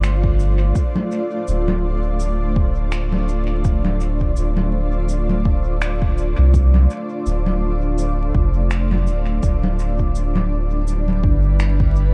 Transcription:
0.00 0.73 G1 medium
0.00 9.43 A3 medium
0.00 12.13 D4 medium
0.00 9.43 F4 medium
0.00 9.43 C5 medium
0.00 12.13 D5 medium
0.00 finger snap medium
0.00 cabasa soft
0.24 kick loud
0.40 cabasa soft
0.75 kick loud
0.75 cabasa medium
0.96 low conga medium
1.11 cabasa soft
1.48 4.34 D1 medium
1.48 cabasa medium
1.68 low conga medium
2.20 cabasa soft
2.56 kick loud
2.92 finger snap medium
2.92 cabasa medium
3.12 low conga medium
3.28 cabasa soft
3.64 kick loud
3.64 cabasa medium
3.85 low conga medium
4.01 cabasa soft
4.21 kick medium
4.37 6.34 D1 medium
4.37 cabasa medium
4.57 low conga medium
5.09 cabasa soft
5.29 low conga medium
5.45 kick loud
5.82 finger snap medium
5.82 cabasa soft
6.02 kick loud
6.18 cabasa soft
6.38 6.87 C2 loud
6.54 kick loud
6.54 cabasa soft
6.74 low conga medium
6.90 cabasa soft
7.26 8.32 D1 medium
7.26 cabasa soft
7.46 low conga medium
7.98 cabasa soft
8.35 9.09 F1 medium
8.35 kick loud
8.71 finger snap medium
8.71 cabasa soft
8.91 low conga medium
9.07 9.39 D1 loud
9.07 cabasa soft
9.43 11.25 D1 medium
9.43 12.13 G3 medium
9.43 kick loud
9.43 cabasa soft
9.63 low conga medium
9.79 cabasa soft
9.99 kick medium
10.09 12.13 E4 medium
10.14 12.13 B4 medium
10.14 cabasa soft
10.36 low conga medium
10.88 cabasa soft
11.08 low conga medium
11.23 12.13 G1 medium
11.23 kick loud
11.60 finger snap medium
11.60 cabasa soft
11.80 kick loud
11.96 cabasa soft

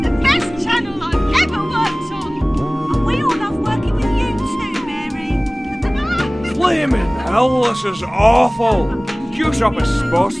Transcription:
0.00 1.12 A#2 medium
0.00 0.03 G#3 loud
0.00 0.39 G#3 medium
0.00 0.97 G#3 medium
0.00 0.04 C4 medium
0.00 0.40 C4 medium
0.00 0.97 C4 medium
0.00 0.11 D4 medium
0.00 0.40 D4 medium
0.00 0.05 F4 medium
0.00 0.05 A#4 loud
0.00 0.72 G5 medium
0.00 kick medium
0.00 closed hi-hat medium
0.04 0.33 D2 loud
0.04 0.11 C#4 medium
0.04 0.98 F4 medium
0.04 0.98 A#4 medium
0.04 0.77 F5 medium
0.11 1.01 D4 medium
0.40 0.75 G#3 medium
0.40 1.21 C4 medium
0.40 1.21 D4 medium
0.40 clap loud
0.40 closed hi-hat medium
0.76 1.20 G#3 medium
0.76 closed hi-hat medium
1.12 1.57 D#2 loud
1.12 4.62 D#3 medium
1.12 1.19 F3 medium
1.12 2.37 A#3 medium
1.12 2.37 C#4 medium
1.12 2.37 D#4 medium
1.12 2.37 A#4 loud
1.12 1.51 D#6 loud
1.12 kick loud
1.12 closed hi-hat medium
1.19 2.40 G3 loud
1.49 2.23 C6 loud
1.49 closed hi-hat medium
1.69 1.75 D#2 medium
1.85 3.28 C#4 medium
1.85 3.30 G4 medium
1.85 3.30 A#4 medium
1.85 clap loud
1.85 closed hi-hat medium
2.21 2.29 D#2 soft
2.21 2.43 A#5 medium
2.21 closed hi-hat medium
2.41 2.59 D#2 medium
2.41 3.66 C#6 loud
2.41 kick medium
2.57 2.86 D#3 loud
2.57 closed hi-hat medium
2.92 3.22 A#2 loud
2.92 3.55 G3 medium
2.92 3.55 A#3 medium
2.92 3.56 C#4 medium
2.92 3.56 D#4 medium
2.92 3.56 A#4 medium
2.92 kick medium
2.92 closed hi-hat medium
3.13 cross-stick loud
3.29 3.65 C#4 medium
3.29 6.80 G4 medium
3.29 4.75 A#4 medium
3.29 clap loud
3.29 closed hi-hat medium
3.50 3.63 D#2 medium
3.65 3.81 A#1 loud
3.65 3.96 G3 medium
3.65 3.97 A#3 medium
3.65 4.10 C#4 medium
3.65 3.97 C#4 medium
3.65 3.97 D#4 medium
3.65 3.98 A#4 medium
3.65 4.34 C6 medium
3.65 closed hi-hat medium
3.85 3.98 A1 medium
3.85 kick loud
3.90 4.56 D#6 medium
4.01 4.46 G#1 loud
4.01 5.26 G#3 medium
4.01 6.27 G#3 medium
4.01 5.26 A#3 medium
4.01 5.26 C4 medium
4.01 5.26 D#4 medium
4.01 5.26 G#4 loud
4.01 4.41 A#5 loud
4.01 kick loud
4.01 closed hi-hat medium
4.12 4.75 F6 medium
4.38 4.78 C6 loud
4.38 closed hi-hat medium
4.58 4.64 A#1 medium
4.74 6.27 C4 medium
4.74 6.27 A#4 medium
4.74 5.14 G#5 loud
4.74 clap loud
4.74 closed hi-hat medium
5.10 5.18 A#1 soft
5.10 6.56 G5 loud
5.10 closed hi-hat medium
5.30 5.43 A#1 loud
5.30 kick medium
5.46 closed hi-hat medium
5.67 5.73 C2 soft
5.82 6.20 C2 loud
5.82 6.18 A#3 medium
5.82 6.19 C4 medium
5.82 6.19 D#4 medium
5.82 6.18 G4 medium
5.82 6.19 G#4 medium
5.82 kick medium
5.82 closed hi-hat medium
6.18 6.76 D2 loud
6.18 6.90 D3 medium
6.18 6.80 F3 medium
6.18 6.81 A3 medium
6.18 6.81 B3 medium
6.18 6.81 D4 medium
6.18 6.81 A4 loud
6.18 clap loud
6.18 closed hi-hat medium
6.55 6.99 B3 medium
6.55 closed hi-hat medium
6.90 7.35 C#2 loud
6.90 8.14 G#3 loud
6.90 8.15 A#3 medium
6.90 8.15 C#4 medium
6.90 8.15 E4 medium
6.90 8.16 A#4 loud
6.90 7.30 A#5 loud
6.90 kick loud
6.90 closed hi-hat medium
7.27 7.67 C6 loud
7.27 closed hi-hat medium
7.47 7.53 E2 medium
7.63 9.07 G#3 medium
7.63 9.08 A#3 medium
7.63 9.07 E4 medium
7.63 8.00 C#6 loud
7.63 clap loud
7.63 closed hi-hat medium
7.99 8.07 E2 soft
7.99 9.41 A#5 loud
7.99 closed hi-hat medium
8.19 8.32 E2 medium
8.19 kick medium
8.35 closed hi-hat medium
8.55 8.61 C2 soft
8.71 9.00 C2 loud
8.71 9.34 G#3 medium
8.71 9.34 A#3 medium
8.71 9.34 C#4 medium
8.71 9.34 E4 medium
8.71 9.34 A#4 medium
8.71 kick medium
8.71 closed hi-hat medium
9.07 9.43 G#3 medium
9.07 10.25 A#3 medium
9.07 9.88 E4 medium
9.07 9.41 G#5 medium
9.07 clap loud
9.07 closed hi-hat medium
9.43 9.73 B1 loud
9.43 9.75 G#3 medium
9.43 10.25 G#3 medium
9.43 9.75 A#3 medium
9.43 9.75 C#4 medium
9.43 9.75 E4 medium
9.43 9.76 A#4 medium
9.43 9.78 E5 medium
9.43 closed hi-hat medium
9.80 10.24 A#1 loud
9.80 10.25 A#2 medium
9.80 10.25 G#3 loud
9.80 10.25 C4 medium
9.80 10.25 D4 medium
9.80 10.25 F4 medium
9.80 10.25 A#4 loud
9.80 10.19 F6 loud
9.80 kick loud
9.80 closed hi-hat medium
10.16 10.25 D6 loud
10.16 closed hi-hat medium

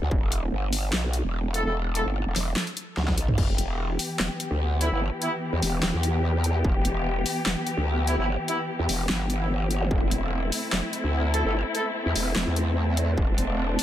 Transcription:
0.02 0.10 D2 loud
0.11 0.51 E1 loud
0.11 kick loud
0.32 closed hi-hat medium
0.52 0.91 G1 loud
0.73 open hi-hat loud
0.93 1.22 B1 loud
0.93 snare loud
0.93 clap medium
1.13 closed hi-hat medium
1.24 1.63 E1 loud
1.54 1.63 A3 medium
1.54 1.63 E4 medium
1.54 1.63 A4 loud
1.54 closed hi-hat medium
1.65 2.04 E1 loud
1.65 1.74 A3 medium
1.65 1.74 E4 medium
1.65 1.74 A4 loud
1.95 2.05 A3 loud
1.95 2.05 E4 medium
1.95 2.05 A4 loud
1.95 closed hi-hat medium
2.06 2.25 G1 loud
2.26 2.34 E1 loud
2.36 2.55 E1 loud
2.36 snare medium
2.36 open hi-hat loud
2.56 snare loud
2.56 clap medium
2.67 closed hi-hat soft
2.77 closed hi-hat medium
2.97 3.16 D2 loud
2.97 snare medium
3.08 kick medium
3.08 snare medium
3.17 3.36 B1 loud
3.17 closed hi-hat medium
3.28 mid tom medium
3.38 3.57 E1 loud
3.38 9.87 E3 medium
3.38 9.87 B3 medium
3.38 9.87 G4 medium
3.38 kick loud
3.38 crash loud
3.58 3.98 E1 loud
3.58 closed hi-hat medium
3.99 open hi-hat medium
4.20 4.29 E1 loud
4.20 snare loud
4.20 clap medium
4.40 closed hi-hat medium
4.51 4.90 D2 loud
4.81 4.90 E3 medium
4.81 4.90 B3 medium
4.81 4.90 E4 loud
4.81 closed hi-hat medium
4.92 5.10 G1 loud
4.92 5.00 E3 medium
4.92 5.00 B3 medium
4.92 5.00 E4 loud
5.22 5.31 E3 loud
5.22 5.31 B3 medium
5.22 5.31 E4 loud
5.22 closed hi-hat medium
5.53 5.61 E2 loud
5.62 5.81 E1 loud
5.62 open hi-hat medium
5.83 5.92 E1 loud
5.83 snare loud
5.83 clap loud
5.94 6.63 E2 loud
6.03 closed hi-hat medium
6.44 closed hi-hat medium
6.65 6.83 E1 loud
6.65 kick loud
6.85 7.24 E1 loud
6.85 closed hi-hat medium
7.26 open hi-hat medium
7.46 7.55 E1 loud
7.46 snare loud
7.46 clap medium
7.67 closed hi-hat medium
7.77 8.16 D2 loud
8.07 8.16 E3 medium
8.07 8.16 B3 medium
8.07 8.16 E4 loud
8.07 closed hi-hat medium
8.18 8.37 G1 loud
8.18 8.27 E3 medium
8.18 8.27 B3 medium
8.18 8.27 E4 loud
8.48 8.58 E3 loud
8.48 8.58 B3 medium
8.48 8.58 E4 loud
8.48 closed hi-hat medium
8.79 8.87 E2 loud
8.89 9.08 E1 loud
8.89 open hi-hat medium
9.09 9.89 G1 loud
9.09 snare loud
9.09 clap medium
9.30 closed hi-hat medium
9.40 9.49 E3 medium
9.40 9.49 B3 medium
9.40 9.49 E4 medium
9.71 closed hi-hat medium
9.81 zap medium
9.91 10.10 E1 loud
9.91 13.82 A3 medium
9.91 13.82 C4 medium
9.91 13.14 E4 medium
9.91 kick loud
10.11 10.51 E1 loud
10.11 closed hi-hat medium
10.52 open hi-hat medium
10.73 10.82 E1 loud
10.73 snare loud
10.73 clap medium
10.93 closed hi-hat medium
11.04 11.43 D2 loud
11.34 11.43 A3 loud
11.34 11.43 E4 medium
11.34 11.43 A4 loud
11.34 closed hi-hat medium
11.45 11.63 G1 loud
11.45 11.53 A3 loud
11.45 11.53 E4 medium
11.45 11.53 A4 loud
11.75 11.85 A3 loud
11.75 11.85 E4 medium
11.75 11.85 A4 loud
11.75 closed hi-hat medium
12.06 12.14 E2 loud
12.15 12.34 E1 loud
12.15 open hi-hat loud
12.36 12.45 E1 loud
12.36 snare loud
12.36 clap medium
12.47 13.16 E2 loud
12.56 closed hi-hat medium
12.97 closed hi-hat medium
13.17 13.36 E1 loud
13.17 13.82 D4 medium
13.17 kick loud
13.38 13.77 E1 loud
13.38 closed hi-hat medium
13.79 open hi-hat loud

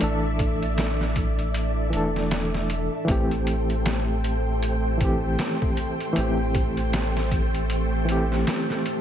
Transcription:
0.00 1.93 A1 loud
0.00 1.90 E3 medium
0.00 1.92 A3 medium
0.00 3.04 A3 medium
0.00 1.95 D4 medium
0.00 0.04 A4 medium
0.00 3.04 A4 medium
0.00 1.91 A4 medium
0.00 3.05 D5 medium
0.00 3.05 E5 medium
0.00 closed hi-hat medium
0.39 kick medium
0.39 closed hi-hat medium
0.63 closed hi-hat soft
0.78 snare loud
0.78 closed hi-hat medium
1.01 snare medium
1.16 kick medium
1.16 closed hi-hat medium
1.39 closed hi-hat soft
1.54 closed hi-hat medium
1.90 2.89 E1 medium
1.90 3.03 E3 medium
1.90 3.04 A3 medium
1.90 closed hi-hat medium
1.95 3.05 D4 medium
1.95 3.07 A4 medium
2.16 snare soft
2.31 snare loud
2.31 closed hi-hat medium
2.54 snare soft
2.70 closed hi-hat medium
3.05 4.95 E3 medium
3.05 4.96 A3 medium
3.05 9.00 A3 medium
3.05 9.00 A4 medium
3.05 9.00 C5 medium
3.05 9.00 G5 medium
3.05 kick loud
3.05 closed hi-hat medium
3.09 5.37 A1 loud
3.09 4.97 C4 medium
3.09 4.99 G4 loud
3.31 closed hi-hat soft
3.47 closed hi-hat medium
3.70 closed hi-hat soft
3.86 snare loud
3.86 closed hi-hat medium
4.24 closed hi-hat medium
4.62 closed hi-hat medium
4.97 6.11 E3 medium
4.97 6.12 A3 medium
4.97 kick loud
4.97 closed hi-hat medium
5.02 6.13 C4 medium
5.02 6.14 G4 medium
5.39 snare loud
5.39 closed hi-hat medium
5.62 kick medium
5.77 closed hi-hat medium
6.00 closed hi-hat soft
6.13 8.03 E3 medium
6.13 8.04 A3 medium
6.13 closed hi-hat medium
6.17 8.45 A1 loud
6.17 8.06 C4 medium
6.17 8.07 G4 medium
6.55 kick medium
6.55 closed hi-hat medium
6.77 closed hi-hat soft
6.93 snare loud
6.93 closed hi-hat medium
7.17 snare medium
7.32 kick medium
7.32 closed hi-hat medium
7.55 closed hi-hat soft
7.70 closed hi-hat medium
8.05 9.00 E3 medium
8.05 9.00 A3 medium
8.05 closed hi-hat medium
8.10 9.00 C4 medium
8.10 9.00 G4 loud
8.32 snare soft
8.47 snare loud
8.47 closed hi-hat medium
8.70 snare medium
8.86 closed hi-hat medium

